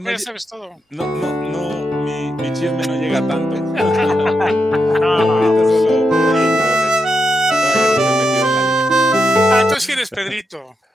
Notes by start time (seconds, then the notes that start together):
1.00 D2 F#4
1.22 D4
1.70 A3
1.92 D3
2.38 C3 E4
2.63 C4
3.10 G3
3.32 E3
3.79 G2 A4
4.02 D4
4.49 A3
4.71 D3
5.18 A2 A4
5.42 E4
5.89 C4
6.11 E3 C5
6.32 E5
6.58 D2 F#4
7.05 F#5
7.51 D4 E5
7.74 A3 D4 F#4
7.96 C3 G4 D5
8.43 C5
8.89 E4 C5
9.13 G3 E4 G4 E5
9.35 G2 A4